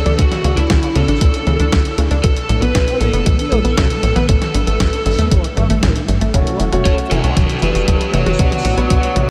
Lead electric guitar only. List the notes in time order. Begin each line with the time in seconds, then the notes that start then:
Already playing: A4
0.19 F#4
0.57 E4
0.95 A4
2.23 A4
2.62 B4
3.00 A4
3.78 A4
4.16 B4
4.29 A4
6.85 A4 C#5
7.11 F#4 A4
7.63 G4 B4
8.14 F#4 C#5